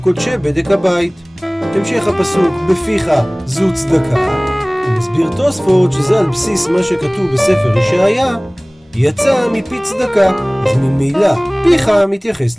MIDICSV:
0, 0, Header, 1, 6, 480
1, 0, Start_track
1, 0, Tempo, 360144
1, 868, Time_signature, 3, 2, 24, 8
1, 16008, End_track
2, 0, Start_track
2, 0, Title_t, "Tenor saxophone"
2, 0, Program_c, 0, 66
2, 1897, Note_on_c, 0, 64, 88
2, 2640, Note_on_c, 0, 65, 99
2, 2660, Note_off_c, 0, 64, 0
2, 2837, Note_on_c, 0, 67, 100
2, 2857, Note_off_c, 0, 65, 0
2, 3319, Note_on_c, 0, 65, 87
2, 3339, Note_off_c, 0, 67, 0
2, 3783, Note_on_c, 0, 64, 95
2, 3803, Note_off_c, 0, 65, 0
2, 4244, Note_off_c, 0, 64, 0
2, 4742, Note_on_c, 0, 64, 96
2, 5464, Note_off_c, 0, 64, 0
2, 5532, Note_on_c, 0, 66, 107
2, 5696, Note_on_c, 0, 68, 112
2, 5716, Note_off_c, 0, 66, 0
2, 6190, Note_on_c, 0, 66, 104
2, 6210, Note_off_c, 0, 68, 0
2, 6652, Note_on_c, 0, 65, 88
2, 6672, Note_off_c, 0, 66, 0
2, 7119, Note_off_c, 0, 65, 0
2, 7915, Note_on_c, 0, 68, 91
2, 8390, Note_on_c, 0, 65, 93
2, 8410, Note_off_c, 0, 68, 0
2, 8871, Note_on_c, 0, 70, 118
2, 8891, Note_off_c, 0, 65, 0
2, 9346, Note_off_c, 0, 70, 0
2, 9357, Note_on_c, 0, 67, 87
2, 9824, Note_off_c, 0, 67, 0
2, 9832, Note_on_c, 0, 74, 123
2, 10274, Note_off_c, 0, 74, 0
2, 10338, Note_on_c, 0, 72, 114
2, 10923, Note_off_c, 0, 72, 0
2, 12243, Note_on_c, 0, 74, 103
2, 12447, Note_on_c, 0, 72, 89
2, 12467, Note_off_c, 0, 74, 0
2, 12725, Note_off_c, 0, 72, 0
2, 12733, Note_on_c, 0, 63, 57
2, 12940, Note_on_c, 0, 67, 91
2, 12946, Note_off_c, 0, 63, 0
2, 13231, Note_on_c, 0, 72, 110
2, 13251, Note_off_c, 0, 67, 0
2, 13422, Note_on_c, 0, 70, 97
2, 13442, Note_off_c, 0, 72, 0
2, 13697, Note_off_c, 0, 70, 0
2, 13705, Note_on_c, 0, 68, 88
2, 13905, Note_on_c, 0, 67, 85
2, 13925, Note_off_c, 0, 68, 0
2, 14182, Note_off_c, 0, 67, 0
2, 14200, Note_on_c, 0, 72, 117
2, 14283, Note_off_c, 0, 72, 0
2, 14848, Note_on_c, 0, 63, 92
2, 15114, Note_off_c, 0, 63, 0
2, 15140, Note_on_c, 0, 65, 101
2, 15333, Note_on_c, 0, 67, 108
2, 15353, Note_off_c, 0, 65, 0
2, 15596, Note_off_c, 0, 67, 0
2, 15604, Note_on_c, 0, 60, 82
2, 15795, Note_on_c, 0, 63, 92
2, 15815, Note_off_c, 0, 60, 0
2, 16008, Note_off_c, 0, 63, 0
2, 16008, End_track
3, 0, Start_track
3, 0, Title_t, "Upright piano"
3, 0, Program_c, 1, 0
3, 222, Note_on_c, 1, 57, 80
3, 223, Note_on_c, 1, 52, 89
3, 227, Note_on_c, 1, 67, 79
3, 228, Note_on_c, 1, 72, 90
3, 230, Note_on_c, 1, 62, 77
3, 371, Note_off_c, 1, 57, 0
3, 372, Note_off_c, 1, 52, 0
3, 374, Note_off_c, 1, 67, 0
3, 374, Note_off_c, 1, 72, 0
3, 375, Note_off_c, 1, 62, 0
3, 861, Note_on_c, 1, 52, 67
3, 868, Note_on_c, 1, 57, 64
3, 878, Note_on_c, 1, 62, 63
3, 880, Note_on_c, 1, 67, 60
3, 881, Note_on_c, 1, 72, 68
3, 1147, Note_off_c, 1, 52, 0
3, 1151, Note_off_c, 1, 57, 0
3, 1155, Note_off_c, 1, 62, 0
3, 1156, Note_off_c, 1, 67, 0
3, 1157, Note_off_c, 1, 72, 0
3, 2151, Note_on_c, 1, 62, 70
3, 2156, Note_on_c, 1, 52, 72
3, 2158, Note_on_c, 1, 57, 65
3, 2162, Note_on_c, 1, 67, 65
3, 2163, Note_on_c, 1, 72, 83
3, 2758, Note_off_c, 1, 62, 0
3, 2761, Note_off_c, 1, 52, 0
3, 2762, Note_off_c, 1, 57, 0
3, 2764, Note_off_c, 1, 67, 0
3, 2764, Note_off_c, 1, 72, 0
3, 3116, Note_on_c, 1, 57, 82
3, 3117, Note_on_c, 1, 52, 92
3, 3117, Note_on_c, 1, 62, 74
3, 3126, Note_on_c, 1, 72, 92
3, 3127, Note_on_c, 1, 67, 85
3, 3257, Note_off_c, 1, 57, 0
3, 3258, Note_off_c, 1, 52, 0
3, 3258, Note_off_c, 1, 62, 0
3, 3262, Note_off_c, 1, 72, 0
3, 3263, Note_off_c, 1, 67, 0
3, 4234, Note_on_c, 1, 53, 72
3, 4236, Note_on_c, 1, 64, 67
3, 4240, Note_on_c, 1, 69, 65
3, 4242, Note_on_c, 1, 59, 69
3, 4247, Note_on_c, 1, 74, 84
3, 4513, Note_off_c, 1, 53, 0
3, 4514, Note_off_c, 1, 64, 0
3, 4516, Note_off_c, 1, 69, 0
3, 4517, Note_off_c, 1, 59, 0
3, 4519, Note_off_c, 1, 74, 0
3, 5194, Note_on_c, 1, 63, 66
3, 5196, Note_on_c, 1, 56, 77
3, 5202, Note_on_c, 1, 64, 69
3, 5203, Note_on_c, 1, 60, 64
3, 5210, Note_on_c, 1, 70, 83
3, 5472, Note_off_c, 1, 63, 0
3, 5473, Note_off_c, 1, 56, 0
3, 5476, Note_off_c, 1, 64, 0
3, 5477, Note_off_c, 1, 60, 0
3, 5480, Note_off_c, 1, 70, 0
3, 5682, Note_on_c, 1, 63, 79
3, 5690, Note_on_c, 1, 56, 78
3, 5690, Note_on_c, 1, 64, 76
3, 5691, Note_on_c, 1, 60, 78
3, 5691, Note_on_c, 1, 70, 89
3, 5957, Note_off_c, 1, 63, 0
3, 5960, Note_off_c, 1, 56, 0
3, 5961, Note_off_c, 1, 60, 0
3, 5961, Note_off_c, 1, 64, 0
3, 5961, Note_off_c, 1, 70, 0
3, 6946, Note_on_c, 1, 58, 62
3, 6947, Note_on_c, 1, 63, 56
3, 6951, Note_on_c, 1, 53, 60
3, 6955, Note_on_c, 1, 72, 75
3, 6956, Note_on_c, 1, 68, 60
3, 7391, Note_off_c, 1, 58, 0
3, 7392, Note_off_c, 1, 63, 0
3, 7394, Note_off_c, 1, 53, 0
3, 7396, Note_off_c, 1, 68, 0
3, 7396, Note_off_c, 1, 72, 0
3, 7442, Note_on_c, 1, 51, 65
3, 7443, Note_on_c, 1, 67, 66
3, 7444, Note_on_c, 1, 62, 67
3, 7447, Note_on_c, 1, 56, 62
3, 7448, Note_on_c, 1, 70, 79
3, 8044, Note_off_c, 1, 51, 0
3, 8045, Note_off_c, 1, 62, 0
3, 8045, Note_off_c, 1, 67, 0
3, 8046, Note_off_c, 1, 56, 0
3, 8047, Note_off_c, 1, 70, 0
3, 8079, Note_on_c, 1, 51, 66
3, 8088, Note_on_c, 1, 62, 60
3, 8089, Note_on_c, 1, 56, 62
3, 8091, Note_on_c, 1, 67, 62
3, 8098, Note_on_c, 1, 70, 73
3, 8356, Note_off_c, 1, 51, 0
3, 8360, Note_off_c, 1, 62, 0
3, 8361, Note_off_c, 1, 56, 0
3, 8361, Note_off_c, 1, 67, 0
3, 8365, Note_off_c, 1, 70, 0
3, 8565, Note_on_c, 1, 51, 57
3, 8567, Note_on_c, 1, 62, 56
3, 8568, Note_on_c, 1, 56, 51
3, 8573, Note_on_c, 1, 67, 51
3, 8579, Note_on_c, 1, 70, 60
3, 8839, Note_off_c, 1, 51, 0
3, 8840, Note_off_c, 1, 56, 0
3, 8840, Note_off_c, 1, 62, 0
3, 8843, Note_off_c, 1, 67, 0
3, 8846, Note_off_c, 1, 70, 0
3, 9847, Note_on_c, 1, 55, 67
3, 9848, Note_on_c, 1, 60, 58
3, 9855, Note_on_c, 1, 70, 62
3, 9856, Note_on_c, 1, 65, 59
3, 9858, Note_on_c, 1, 74, 72
3, 9984, Note_off_c, 1, 55, 0
3, 9984, Note_off_c, 1, 60, 0
3, 9988, Note_off_c, 1, 65, 0
3, 9988, Note_off_c, 1, 70, 0
3, 9989, Note_off_c, 1, 74, 0
3, 10496, Note_on_c, 1, 56, 56
3, 10497, Note_on_c, 1, 51, 59
3, 10499, Note_on_c, 1, 62, 59
3, 10500, Note_on_c, 1, 67, 57
3, 10504, Note_on_c, 1, 70, 71
3, 10766, Note_off_c, 1, 51, 0
3, 10766, Note_off_c, 1, 56, 0
3, 10767, Note_off_c, 1, 62, 0
3, 10767, Note_off_c, 1, 67, 0
3, 10769, Note_off_c, 1, 70, 0
3, 10987, Note_on_c, 1, 53, 62
3, 10989, Note_on_c, 1, 63, 51
3, 10994, Note_on_c, 1, 58, 58
3, 10997, Note_on_c, 1, 68, 59
3, 10997, Note_on_c, 1, 72, 70
3, 11251, Note_off_c, 1, 53, 0
3, 11252, Note_off_c, 1, 63, 0
3, 11255, Note_off_c, 1, 58, 0
3, 11256, Note_off_c, 1, 68, 0
3, 11256, Note_off_c, 1, 72, 0
3, 12259, Note_on_c, 1, 53, 66
3, 12262, Note_on_c, 1, 58, 60
3, 12263, Note_on_c, 1, 72, 64
3, 12267, Note_on_c, 1, 63, 57
3, 12268, Note_on_c, 1, 68, 58
3, 12416, Note_on_c, 1, 55, 71
3, 12417, Note_on_c, 1, 60, 66
3, 12417, Note_on_c, 1, 65, 66
3, 12422, Note_on_c, 1, 70, 70
3, 12422, Note_on_c, 1, 74, 78
3, 12686, Note_off_c, 1, 55, 0
3, 12686, Note_off_c, 1, 65, 0
3, 12687, Note_off_c, 1, 60, 0
3, 12689, Note_off_c, 1, 70, 0
3, 12689, Note_off_c, 1, 74, 0
3, 12854, Note_off_c, 1, 53, 0
3, 12856, Note_off_c, 1, 58, 0
3, 12857, Note_off_c, 1, 72, 0
3, 12859, Note_off_c, 1, 63, 0
3, 12859, Note_off_c, 1, 68, 0
3, 13665, Note_on_c, 1, 60, 72
3, 13669, Note_on_c, 1, 55, 76
3, 13671, Note_on_c, 1, 70, 77
3, 13676, Note_on_c, 1, 65, 76
3, 13676, Note_on_c, 1, 74, 89
3, 14278, Note_off_c, 1, 60, 0
3, 14280, Note_off_c, 1, 55, 0
3, 14281, Note_off_c, 1, 70, 0
3, 14283, Note_off_c, 1, 65, 0
3, 14283, Note_off_c, 1, 74, 0
3, 14313, Note_on_c, 1, 63, 70
3, 14316, Note_on_c, 1, 53, 75
3, 14319, Note_on_c, 1, 58, 67
3, 14322, Note_on_c, 1, 68, 68
3, 14333, Note_on_c, 1, 72, 85
3, 14595, Note_off_c, 1, 63, 0
3, 14596, Note_off_c, 1, 53, 0
3, 14598, Note_off_c, 1, 58, 0
3, 14599, Note_off_c, 1, 68, 0
3, 14605, Note_off_c, 1, 72, 0
3, 16008, End_track
4, 0, Start_track
4, 0, Title_t, "Upright bass"
4, 0, Program_c, 2, 32
4, 0, Note_on_c, 2, 35, 88
4, 361, Note_off_c, 2, 35, 0
4, 369, Note_on_c, 2, 36, 85
4, 844, Note_off_c, 2, 36, 0
4, 854, Note_on_c, 2, 38, 76
4, 1322, Note_off_c, 2, 38, 0
4, 1330, Note_on_c, 2, 40, 92
4, 1804, Note_off_c, 2, 40, 0
4, 1813, Note_on_c, 2, 43, 83
4, 2285, Note_off_c, 2, 43, 0
4, 2306, Note_on_c, 2, 45, 85
4, 2762, Note_off_c, 2, 45, 0
4, 2770, Note_on_c, 2, 41, 97
4, 3239, Note_off_c, 2, 41, 0
4, 3247, Note_on_c, 2, 40, 97
4, 3721, Note_off_c, 2, 40, 0
4, 3731, Note_on_c, 2, 38, 88
4, 4200, Note_off_c, 2, 38, 0
4, 4208, Note_on_c, 2, 33, 94
4, 4509, Note_off_c, 2, 33, 0
4, 4682, Note_on_c, 2, 35, 95
4, 5155, Note_off_c, 2, 35, 0
4, 5163, Note_on_c, 2, 36, 83
4, 5627, Note_off_c, 2, 36, 0
4, 5635, Note_on_c, 2, 37, 100
4, 6115, Note_off_c, 2, 37, 0
4, 6132, Note_on_c, 2, 39, 88
4, 6601, Note_off_c, 2, 39, 0
4, 6609, Note_on_c, 2, 41, 73
4, 7082, Note_off_c, 2, 41, 0
4, 7092, Note_on_c, 2, 43, 84
4, 7565, Note_off_c, 2, 43, 0
4, 7574, Note_on_c, 2, 48, 89
4, 8042, Note_off_c, 2, 48, 0
4, 8050, Note_on_c, 2, 36, 79
4, 8524, Note_off_c, 2, 36, 0
4, 8532, Note_on_c, 2, 39, 88
4, 9005, Note_off_c, 2, 39, 0
4, 9021, Note_on_c, 2, 38, 78
4, 9490, Note_off_c, 2, 38, 0
4, 9498, Note_on_c, 2, 36, 81
4, 9662, Note_on_c, 2, 32, 56
4, 9682, Note_off_c, 2, 36, 0
4, 9817, Note_off_c, 2, 32, 0
4, 9825, Note_on_c, 2, 29, 69
4, 9975, Note_off_c, 2, 29, 0
4, 9991, Note_on_c, 2, 32, 93
4, 10455, Note_off_c, 2, 32, 0
4, 10475, Note_on_c, 2, 34, 92
4, 10938, Note_off_c, 2, 34, 0
4, 10948, Note_on_c, 2, 41, 84
4, 11410, Note_off_c, 2, 41, 0
4, 11418, Note_on_c, 2, 39, 91
4, 11890, Note_off_c, 2, 39, 0
4, 11901, Note_on_c, 2, 43, 78
4, 12371, Note_off_c, 2, 43, 0
4, 12385, Note_on_c, 2, 41, 81
4, 12854, Note_off_c, 2, 41, 0
4, 12870, Note_on_c, 2, 39, 97
4, 13331, Note_off_c, 2, 39, 0
4, 13339, Note_on_c, 2, 38, 88
4, 13810, Note_off_c, 2, 38, 0
4, 13825, Note_on_c, 2, 36, 83
4, 14294, Note_off_c, 2, 36, 0
4, 14311, Note_on_c, 2, 39, 93
4, 14777, Note_off_c, 2, 39, 0
4, 14782, Note_on_c, 2, 38, 85
4, 15252, Note_off_c, 2, 38, 0
4, 15259, Note_on_c, 2, 36, 85
4, 15730, Note_off_c, 2, 36, 0
4, 15749, Note_on_c, 2, 34, 91
4, 16008, Note_off_c, 2, 34, 0
4, 16008, End_track
5, 0, Start_track
5, 0, Title_t, "Muted upright bass strokes"
5, 4515, Note_on_c, 9, 29, 44
5, 4648, Note_off_c, 9, 29, 0
5, 16008, End_track
6, 0, Start_track
6, 0, Title_t, "Drums"
6, 219, Note_on_c, 9, 51, 67
6, 352, Note_off_c, 9, 51, 0
6, 863, Note_on_c, 9, 51, 71
6, 996, Note_off_c, 9, 51, 0
6, 1346, Note_on_c, 9, 44, 57
6, 1346, Note_on_c, 9, 51, 70
6, 1479, Note_off_c, 9, 44, 0
6, 1479, Note_off_c, 9, 51, 0
6, 1665, Note_on_c, 9, 51, 50
6, 1798, Note_off_c, 9, 51, 0
6, 1832, Note_on_c, 9, 44, 67
6, 1832, Note_on_c, 9, 51, 78
6, 1966, Note_off_c, 9, 44, 0
6, 1966, Note_off_c, 9, 51, 0
6, 2144, Note_on_c, 9, 38, 38
6, 2278, Note_off_c, 9, 38, 0
6, 2305, Note_on_c, 9, 51, 67
6, 2438, Note_off_c, 9, 51, 0
6, 2464, Note_on_c, 9, 38, 31
6, 2597, Note_off_c, 9, 38, 0
6, 2621, Note_on_c, 9, 38, 45
6, 2755, Note_off_c, 9, 38, 0
6, 2780, Note_on_c, 9, 44, 59
6, 2780, Note_on_c, 9, 51, 65
6, 2914, Note_off_c, 9, 44, 0
6, 2914, Note_off_c, 9, 51, 0
6, 3086, Note_on_c, 9, 38, 38
6, 3086, Note_on_c, 9, 51, 51
6, 3219, Note_off_c, 9, 38, 0
6, 3219, Note_off_c, 9, 51, 0
6, 3252, Note_on_c, 9, 51, 70
6, 3385, Note_off_c, 9, 51, 0
6, 3417, Note_on_c, 9, 38, 29
6, 3550, Note_off_c, 9, 38, 0
6, 3579, Note_on_c, 9, 38, 47
6, 3712, Note_off_c, 9, 38, 0
6, 3733, Note_on_c, 9, 51, 69
6, 3866, Note_off_c, 9, 51, 0
6, 4043, Note_on_c, 9, 51, 53
6, 4177, Note_off_c, 9, 51, 0
6, 4209, Note_on_c, 9, 38, 38
6, 4209, Note_on_c, 9, 44, 59
6, 4209, Note_on_c, 9, 51, 66
6, 4342, Note_off_c, 9, 38, 0
6, 4342, Note_off_c, 9, 44, 0
6, 4342, Note_off_c, 9, 51, 0
6, 4522, Note_on_c, 9, 36, 64
6, 4527, Note_on_c, 9, 51, 49
6, 4656, Note_off_c, 9, 36, 0
6, 4660, Note_off_c, 9, 51, 0
6, 4690, Note_on_c, 9, 44, 76
6, 4690, Note_on_c, 9, 51, 86
6, 4823, Note_off_c, 9, 44, 0
6, 4823, Note_off_c, 9, 51, 0
6, 5002, Note_on_c, 9, 36, 50
6, 5135, Note_off_c, 9, 36, 0
6, 5166, Note_on_c, 9, 51, 72
6, 5299, Note_off_c, 9, 51, 0
6, 5480, Note_on_c, 9, 36, 53
6, 5614, Note_off_c, 9, 36, 0
6, 5647, Note_on_c, 9, 44, 57
6, 5647, Note_on_c, 9, 51, 70
6, 5780, Note_off_c, 9, 44, 0
6, 5780, Note_off_c, 9, 51, 0
6, 5955, Note_on_c, 9, 51, 76
6, 5961, Note_on_c, 9, 36, 56
6, 6088, Note_off_c, 9, 51, 0
6, 6094, Note_off_c, 9, 36, 0
6, 6128, Note_on_c, 9, 44, 73
6, 6262, Note_off_c, 9, 44, 0
6, 6435, Note_on_c, 9, 38, 44
6, 6435, Note_on_c, 9, 51, 51
6, 6569, Note_off_c, 9, 38, 0
6, 6569, Note_off_c, 9, 51, 0
6, 6609, Note_on_c, 9, 51, 59
6, 6743, Note_off_c, 9, 51, 0
6, 7086, Note_on_c, 9, 44, 51
6, 7086, Note_on_c, 9, 51, 62
6, 7219, Note_off_c, 9, 44, 0
6, 7219, Note_off_c, 9, 51, 0
6, 7404, Note_on_c, 9, 38, 33
6, 7538, Note_off_c, 9, 38, 0
6, 7574, Note_on_c, 9, 38, 41
6, 7574, Note_on_c, 9, 44, 68
6, 7574, Note_on_c, 9, 51, 76
6, 7707, Note_off_c, 9, 38, 0
6, 7707, Note_off_c, 9, 44, 0
6, 7707, Note_off_c, 9, 51, 0
6, 7888, Note_on_c, 9, 36, 58
6, 7891, Note_on_c, 9, 51, 45
6, 8022, Note_off_c, 9, 36, 0
6, 8025, Note_off_c, 9, 51, 0
6, 8053, Note_on_c, 9, 51, 66
6, 8186, Note_off_c, 9, 51, 0
6, 8540, Note_on_c, 9, 44, 54
6, 8540, Note_on_c, 9, 51, 66
6, 8673, Note_off_c, 9, 44, 0
6, 8673, Note_off_c, 9, 51, 0
6, 9030, Note_on_c, 9, 44, 62
6, 9030, Note_on_c, 9, 51, 70
6, 9163, Note_off_c, 9, 44, 0
6, 9163, Note_off_c, 9, 51, 0
6, 9339, Note_on_c, 9, 38, 47
6, 9472, Note_off_c, 9, 38, 0
6, 9506, Note_on_c, 9, 51, 70
6, 9639, Note_off_c, 9, 51, 0
6, 9990, Note_on_c, 9, 44, 49
6, 9990, Note_on_c, 9, 51, 61
6, 10123, Note_off_c, 9, 44, 0
6, 10123, Note_off_c, 9, 51, 0
6, 10310, Note_on_c, 9, 51, 44
6, 10443, Note_off_c, 9, 51, 0
6, 10468, Note_on_c, 9, 44, 66
6, 10468, Note_on_c, 9, 51, 75
6, 10601, Note_off_c, 9, 44, 0
6, 10601, Note_off_c, 9, 51, 0
6, 10779, Note_on_c, 9, 51, 50
6, 10912, Note_off_c, 9, 51, 0
6, 10943, Note_on_c, 9, 51, 60
6, 11076, Note_off_c, 9, 51, 0
6, 11258, Note_on_c, 9, 36, 44
6, 11391, Note_off_c, 9, 36, 0
6, 11428, Note_on_c, 9, 44, 63
6, 11428, Note_on_c, 9, 51, 62
6, 11562, Note_off_c, 9, 44, 0
6, 11562, Note_off_c, 9, 51, 0
6, 11902, Note_on_c, 9, 44, 63
6, 11902, Note_on_c, 9, 51, 74
6, 12035, Note_off_c, 9, 44, 0
6, 12035, Note_off_c, 9, 51, 0
6, 12218, Note_on_c, 9, 51, 52
6, 12219, Note_on_c, 9, 36, 49
6, 12352, Note_off_c, 9, 51, 0
6, 12353, Note_off_c, 9, 36, 0
6, 12387, Note_on_c, 9, 51, 62
6, 12520, Note_off_c, 9, 51, 0
6, 12694, Note_on_c, 9, 38, 52
6, 12828, Note_off_c, 9, 38, 0
6, 12865, Note_on_c, 9, 44, 49
6, 12865, Note_on_c, 9, 51, 75
6, 12998, Note_off_c, 9, 44, 0
6, 12998, Note_off_c, 9, 51, 0
6, 13342, Note_on_c, 9, 44, 65
6, 13342, Note_on_c, 9, 51, 80
6, 13475, Note_off_c, 9, 44, 0
6, 13475, Note_off_c, 9, 51, 0
6, 13657, Note_on_c, 9, 36, 60
6, 13791, Note_off_c, 9, 36, 0
6, 13828, Note_on_c, 9, 51, 65
6, 13962, Note_off_c, 9, 51, 0
6, 14303, Note_on_c, 9, 44, 62
6, 14303, Note_on_c, 9, 51, 73
6, 14436, Note_off_c, 9, 44, 0
6, 14436, Note_off_c, 9, 51, 0
6, 14618, Note_on_c, 9, 36, 57
6, 14751, Note_off_c, 9, 36, 0
6, 14785, Note_on_c, 9, 51, 72
6, 14918, Note_off_c, 9, 51, 0
6, 14947, Note_on_c, 9, 38, 30
6, 15080, Note_off_c, 9, 38, 0
6, 15102, Note_on_c, 9, 38, 44
6, 15235, Note_off_c, 9, 38, 0
6, 15263, Note_on_c, 9, 51, 61
6, 15397, Note_off_c, 9, 51, 0
6, 15585, Note_on_c, 9, 38, 51
6, 15719, Note_off_c, 9, 38, 0
6, 15746, Note_on_c, 9, 44, 56
6, 15746, Note_on_c, 9, 51, 76
6, 15880, Note_off_c, 9, 44, 0
6, 15880, Note_off_c, 9, 51, 0
6, 15914, Note_on_c, 9, 38, 31
6, 16008, Note_off_c, 9, 38, 0
6, 16008, End_track
0, 0, End_of_file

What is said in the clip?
קודשי בדק הבית. המשך הפסוק בפיך זו צדקה, הוא מסביר תוספות שזה על בסיס מה שכתוב בספר ישעיה, יצא מפי צדקה, אז ממילא פיך מתייחס